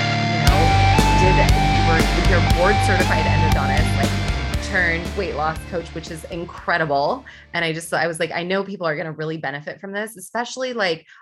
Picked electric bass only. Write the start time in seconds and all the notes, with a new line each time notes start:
0.48 G1
0.73 G1
0.98 G1
1.23 G1
1.49 G1
1.74 G1
2.00 G1
2.25 G1
2.51 G1
2.76 G1
3.02 G1
3.28 G1
3.52 G1
3.78 G1
4.04 G1
4.28 C2
4.54 D1
4.79 D1
5.05 D1
5.30 D1
5.56 D1
5.81 D1
6.07 D1
6.32 D1
6.58 D1
6.83 D1
7.09 D1
7.34 D1
7.59 D1
7.85 D1
8.11 D1
8.36 D1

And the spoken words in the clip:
you know, did you were, you're board certified endodontist. Like, turned weight loss coach, which is incredible. And I just, I was like, I know people are going to really benefit from this, especially like